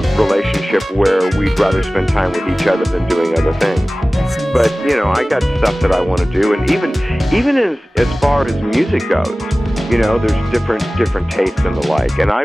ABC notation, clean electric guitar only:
X:1
M:4/4
L:1/16
Q:"Swing 16ths" 1/4=117
K:F#mix
V:1 name="Clean electric guitar"
[A,EGc]2 z3 [A,EGc] z3 [A,EGc] z3 [A,EGc] z2 | z2 [A,EGc]2 [A,EGc]2 z [A,EGc] z2 [A,EGd] [A,EGd] z2 [A,EGc]2 | [=A,DFc]2 z3 [A,DFc] z3 [A,DFc] z3 [A,DFc] z2 | z2 [=A,DFc] z [A,DFc] z2 [A,DFc] [A,DFc]2 z4 [A,DFc]2 |
[A,EGc] z2 [A,EGc] z2 [A,EGd] z2 [A,EGc] z2 [A,EGc] z [A,EGd] z | [A,EGc] z2 [A,EGc] [A,EGd]2 z2 [A,EGc] z [A,EGc] z3 [A,EGc] z |]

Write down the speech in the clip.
relationship where we'd rather spend time with each other than doing other things. That's nice. But you know, I got stuff that I want to do, and even even as as far as music goes, you know, there's different different tastes and the like. And I